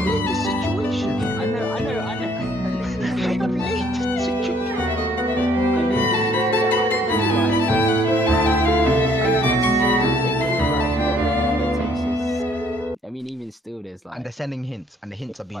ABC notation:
X:1
M:6/8
L:1/16
Q:3/8=102
K:Em
V:1 name="Violin"
b2 a2 b2 e2 d2 e2 | f2 c2 d2 e f3 e2 | ^d6 z6 | a2 g2 f2 e4 g2 |
f e ^d2 f e =d2 c2 B2 | b2 a2 b2 a2 b2 c'2 | b a ^g2 b a =g2 f2 e2 | [K:Am] a2 g2 f2 e4 g2 |
d'2 ^c'2 b2 a4 =c'2 | b2 a2 g2 f4 f2 | e8- e2 z2 |]
V:2 name="Cello"
z4 G,2 z4 G,2 | E,6 E,6 | F,6 B,2 F,2 G,2 | z6 B6 |
F6 G6 | F12 | E6 E6- | [K:Am] E6 A6 |
^F6 E6 | D12 | B,8- B, z3 |]
V:3 name="Grand piano"
G,,2 B,2 G2 G,,2 B,2 G2 | A,,2 A,2 E2 A,,2 A,2 E2 | B,,,2 F,2 B,2 B,,,2 F,2 B,2 | E,,2 G,2 B2 G2 A2 G2 |
^D,,2 A,2 [B,B]2 E,,2 G,2 [EB]2 | A,,2 A,2 c2 A2 B2 A2 | ^G,,2 B,2 [Ed]2 A,,2 A,2 [Ec]2 | [K:Am] D,,2 A,2 [FA]2 C,,2 A,2 [EA]2 |
B,,,2 ^G,2 [^Gd]2 C,,2 A,2 [Ee]2 | D,,2 A,2 [Fd]2 D,,2 B,2 [FB]2 | E,,2 B,2 B2 ^G2 A2 B2 |]